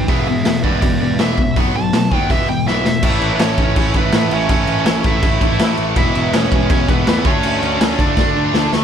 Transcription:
0.08 picked electric bass E1, overdriven electric guitar E2 B2 E3, lead electric guitar G#4 E5, kick, open hi-hat
0.27 picked electric bass E1, overdriven electric guitar E2 B2, lead electric guitar G#4 E5
0.45 picked electric bass E1, overdriven electric guitar E2 B2, lead electric guitar G#4 E5, snare, open hi-hat
0.63 picked electric bass E1, overdriven electric guitar E2 B2 E3, lead electric guitar B4 D5, kick
0.82 picked electric bass E1, overdriven electric guitar E2 B2, lead electric guitar B4 D5, kick, open hi-hat
1.00 picked electric bass E1, overdriven electric guitar E2 B2, lead electric guitar B4 D5
1.19 picked electric bass E1, overdriven electric guitar E2 B2 E3, lead electric guitar E5, snare, open hi-hat
1.38 picked electric bass C#2, overdriven electric guitar E2 B2, kick
1.56 picked electric bass B1, overdriven electric guitar B2 F#3 B3, kick, open hi-hat
1.74 picked electric bass B1, overdriven electric guitar B2 F#3, lead electric guitar A5
1.93 picked electric bass B1, overdriven electric guitar B2 F#3, snare, open hi-hat
2.10 picked electric bass D#2, overdriven electric guitar B2 F#3 B3, kick
2.16 lead electric guitar G5
2.29 picked electric bass E1, overdriven electric guitar E2 B2 E3, lead electric guitar E5, kick, open hi-hat
2.48 picked electric bass E1, overdriven electric guitar E2 B2, lead electric guitar G5
2.66 picked electric bass B1, overdriven electric guitar E2 B2 E3, lead electric guitar E5, snare
2.85 picked electric bass E1, overdriven electric guitar E2 B2, lead electric guitar E5, snare
3.03 picked electric bass A1, overdriven electric guitar A2 E3 A3, lead electric guitar E4 E5, kick, crash
3.21 picked electric bass A1, crash
3.33 lead electric guitar B4
3.39 picked electric bass A1, lead electric guitar C#4 C#5, snare, crash
3.58 picked electric bass A1, kick, crash
3.76 picked electric bass A1, lead electric guitar C#4 C#5, kick, crash
3.94 picked electric bass A1, overdriven electric guitar A2 E3 A3, lead electric guitar B3 B4, kick, crash
4.12 picked electric bass A1, overdriven electric guitar A2 E3 A3, lead electric guitar B3 B4, snare, crash
4.31 picked electric bass A1, lead electric guitar C#4 C#5, crash
4.49 picked electric bass A1, overdriven electric guitar A2 E3 A3, kick, crash
4.67 picked electric bass A1, crash
4.86 picked electric bass A1, snare, crash
5.04 picked electric bass A1, lead electric guitar E4 E5, kick, crash
5.22 picked electric bass A1, kick, crash
5.40 picked electric bass A1, overdriven electric guitar A2 E3 A3, kick, crash
5.59 picked electric bass A1, overdriven electric guitar A2 E3 A3, snare, crash
5.77 picked electric bass A1, crash
5.96 picked electric bass E1, overdriven electric guitar E2 B2 E3, lead electric guitar E4 E5, kick, crash
6.15 picked electric bass E1, crash
6.33 picked electric bass E1, lead electric guitar C#4 C#5, snare, crash
6.52 picked electric bass E1, kick, crash
6.70 picked electric bass E1, lead electric guitar C#4 C#5, kick, crash
6.87 picked electric bass E1, overdriven electric guitar E2 B2 E3, lead electric guitar B3 B4, kick, crash
7.06 overdriven electric guitar E2 B2 E3, picked electric bass E2, lead electric guitar B3 B4, snare, crash
7.24 picked electric bass D2, overdriven electric guitar D3 A3 D4, lead electric guitar C#4 C#5, kick, crash
7.43 picked electric bass D2, crash
7.62 picked electric bass D2, crash
7.80 picked electric bass D2, snare, crash
7.99 picked electric bass D2, lead electric guitar D4 D5, kick, crash
8.17 picked electric bass D2, overdriven electric guitar D3 A3 D4, kick, snare
8.35 picked electric bass D2, overdriven electric guitar D3 A3 D4
8.54 picked electric bass D2, snare
8.73 picked electric bass D2, snare

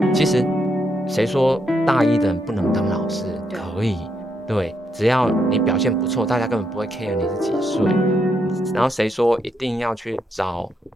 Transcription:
0.00 grand piano G2 D3 F#3, clean electric guitar F#3 F#4
0.06 grand piano A3 C4
0.14 grand piano D4
1.68 clean electric guitar E3 E4
1.99 clean electric guitar D4 D5
2.59 grand piano F2 E3 G3
2.65 grand piano A3 C4
5.22 grand piano F2 E3 G3
5.28 grand piano A3 B3
5.37 grand piano C4
7.06 grand piano G4 B4
7.21 grand piano F4 A4
7.40 grand piano E4 G4
7.53 grand piano D4 F4
7.73 grand piano C4 E4
7.81 grand piano G2 D3
7.86 clean electric guitar F#3 F#4, grand piano A3 B3

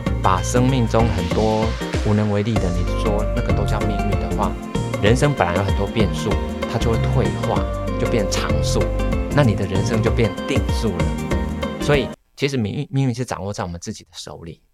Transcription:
0.06 upright bass A#1, synth pluck G3 C4 D4 A#4, kick, cross-stick, noise sweep, shaker
0.24 clean electric guitar C5, shaker
0.37 clean electric guitar C5, shaker
0.56 synth pluck G3 C4 D4 A#4, shaker
0.69 clean electric guitar A#4, shaker
0.87 shaker
0.99 upright bass D#2, synth pluck F3 C4 D#4 G4, clean electric guitar G4, kick, cross-stick, shaker
1.18 clean electric guitar A#4, shaker
1.31 synth pluck F3 C4 D#4 G4, clean electric guitar D5, kick, cross-stick, shaker
1.50 shaker
1.62 clean electric guitar C5, kick, cross-stick, shaker
1.80 synth pluck F3 C4 D#4 G4, clean electric guitar A#4, shaker
1.94 kick, snare
2.56 upright bass G1, string section D3 F3 G3 A#3 F4, synth pluck F3 A#3 D4 G4, soft synth lead D5, clean electric guitar F5, kick, cross-stick, crash, shaker
2.74 shaker
2.87 clean electric guitar A#4, soft synth lead C5, high conga, shaker
3.05 synth pluck F3 A#3 D4 G4, clean electric guitar C5, soft synth lead D5, cross-stick, shaker
3.19 shaker
3.37 clean electric guitar A#4, high conga, shaker
3.49 upright bass F1, string section D#3 F3 A3 C4, synth pluck F3 C4 D#4 A4, clean electric guitar A4, soft synth lead F5, kick, cross-stick, low conga, shaker
3.68 shaker
3.80 upright bass G1, synth pluck F3 C4 D#4 A4, cross-stick, shaker
3.99 clean electric guitar G4, high conga, shaker
4.12 clean electric guitar A4, kick, cross-stick, high conga, shaker
4.30 upright bass A1, synth pluck F3 C4 D#4 A4, shaker
4.43 high conga, shaker
4.62 shaker
4.75 upright bass A#1, string section D3 G3 A#3, synth pluck G3 C4 D4 A#4, clean electric guitar A#4, open hi-hat, low conga, shaker
4.93 cross-stick, shaker
5.06 synth pluck G3 C4 D4 A#4, kick, cross-stick, shaker
5.24 clean electric guitar C5, shaker
5.37 clean electric guitar C5, high conga, shaker
5.55 synth pluck G3 C4 D4 A#4, cross-stick, shaker
5.68 clean electric guitar A#4, kick, shaker
5.87 high conga, shaker
6.00 upright bass D#2, string section D#3, synth pluck G3 D#4 F4 C5, clean electric guitar C5, kick, cross-stick, low conga, shaker
6.18 clean electric guitar C5, shaker
6.31 upright bass D#2, synth pluck G3 D#4 F4 C5, clean electric guitar A#4, kick, cross-stick, shaker
6.49 high conga, shaker
6.62 clean electric guitar C5, cross-stick, high conga, shaker
6.80 upright bass D2, synth pluck G3 D#4 F4 C5, clean electric guitar C5, shaker
6.93 upright bass C2, clean electric guitar C5, high conga, shaker
7.12 shaker
7.25 upright bass A#1, synth pluck G3 D#4 F4 C5, clean electric guitar A#4, open hi-hat, low conga, shaker
7.43 clean electric guitar C5, cross-stick, shaker
7.56 upright bass G1, string section D3 F3, synth pluck G3 D4 F4 A#4, soft synth lead D5, clean electric guitar F5, kick, cross-stick, shaker
7.74 shaker
7.87 clean electric guitar A#4, soft synth lead C5, high conga, shaker
8.05 synth pluck G3 D4 F4 A#4, clean electric guitar C5, cross-stick, shaker
8.19 shaker
8.37 clean electric guitar A#4, high conga, shaker
8.49 upright bass F1, string section D#3 F3 A3 C4, synth pluck A3 D#4 F4 C5, clean electric guitar A4, soft synth lead C5, kick, cross-stick, low conga, shaker
8.68 shaker
8.80 upright bass G1, synth pluck A3 D#4 F4 C5, cross-stick, shaker
8.99 clean electric guitar G4, high conga, shaker
9.12 clean electric guitar A4, kick, cross-stick, high conga, shaker
9.30 upright bass A1, synth pluck A3 D#4 F4 C5, shaker
9.43 high conga, shaker
9.62 shaker
9.75 upright bass A#1, string section D3 G3 A#3, synth pluck A#3 D4 G4 C5, clean electric guitar A#4, open hi-hat, low conga, shaker
9.93 cross-stick, shaker
10.06 synth pluck A#3 D4 G4 C5, kick, cross-stick, shaker
10.24 clean electric guitar C5, shaker
10.37 clean electric guitar C5, high conga, shaker
10.55 synth pluck A#3 D4 G4 C5, kick, cross-stick, shaker
10.69 clean electric guitar A#4, kick, shaker
10.87 high conga, shaker
11.00 upright bass D#2, string section D#3 G3, synth pluck G3 D#4 F4 C5, clean electric guitar A#4, kick, cross-stick, open hi-hat, low conga, shaker
11.18 clean electric guitar G4, shaker
11.31 upright bass D#2, synth pluck G3 D#4 F4 C5, clean electric guitar A#4, kick, cross-stick, shaker
11.49 high conga, shaker
11.62 clean electric guitar C5, cross-stick, high conga, shaker
11.80 upright bass D#2, synth pluck G3 D#4 F4 C5, clean electric guitar D5, shaker
11.93 upright bass D#3, clean electric guitar D#5, high conga, shaker

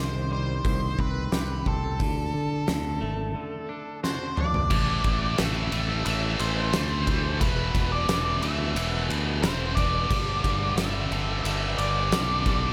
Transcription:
Already playing: fingered electric bass C2, clean electric guitar C3 D#3
0.00 lead electric guitar C5
0.31 clean electric guitar G3, lead electric guitar C5
0.65 fingered electric bass C2, clean electric guitar D#3, kick, open hi-hat
0.99 fingered electric bass C2, clean electric guitar C4, lead electric guitar B4, kick
1.32 fingered electric bass C2, clean electric guitar G4, snare, open hi-hat
1.66 fingered electric bass C2, clean electric guitar C4, lead electric guitar A4, kick
1.99 fingered electric bass D2, clean electric guitar D3, kick, open hi-hat
2.34 fingered electric bass D3
2.67 fingered electric bass D2, clean electric guitar D3, snare, open hi-hat
3.01 fingered electric bass G#1, clean electric guitar A3
3.35 clean electric guitar D3
3.69 clean electric guitar D4
4.03 clean electric guitar F#4, lead electric guitar C5, snare
4.36 clean electric guitar D4, lead electric guitar D5, mid tom
4.54 floor tom
4.70 fingered electric bass A1, distorted electric guitar A2 E3 A3, kick, crash
5.04 fingered electric bass A1, kick, ride
5.38 fingered electric bass A1, distorted electric guitar A2 E3 A3, lead electric guitar E5, snare, ride
5.72 fingered electric bass A1, distorted electric guitar A2 E3 A3, ride
6.06 fingered electric bass A1, distorted electric guitar A2 E3 A3, lead electric guitar E5, ride
6.39 fingered electric bass A1, lead electric guitar C5, ride
6.73 fingered electric bass D2, distorted electric guitar A2 E3 A3, snare, ride
7.07 distorted electric guitar A2 E3 A3, kick, ride
7.40 fingered electric bass E1, distorted electric guitar E2 B2 E3, lead electric guitar B4, kick, ride
7.74 fingered electric bass E1, kick, ride
7.92 lead electric guitar D5
8.08 fingered electric bass E1, distorted electric guitar E2 B2 E3, snare, ride
8.42 fingered electric bass D2, distorted electric guitar E2 B2 E3, lead electric guitar E5, ride
8.75 fingered electric bass E1, distorted electric guitar E2 B2 E3, ride
9.09 fingered electric bass D2, ride
9.43 fingered electric bass E1, distorted electric guitar E2 B2 E3, lead electric guitar C5, snare, ride
9.75 distorted electric guitar E2 B2 E3, lead electric guitar D5, kick, ride
10.10 fingered electric bass G1, distorted electric guitar G2 D3 G3, kick, crash
10.44 fingered electric bass G1, kick, ride
10.76 fingered electric bass G1, distorted electric guitar G2 D3 G3, lead electric guitar E5, snare, ride
11.11 fingered electric bass G1, distorted electric guitar G2 D3 G3, ride
11.44 fingered electric bass G1, distorted electric guitar G2 D3 G3, lead electric guitar E5, ride
11.78 fingered electric bass G1, lead electric guitar D5, ride
12.12 fingered electric bass B1, distorted electric guitar G2 D3 G3, snare, ride
12.46 distorted electric guitar G2 D3 G3, kick, ride

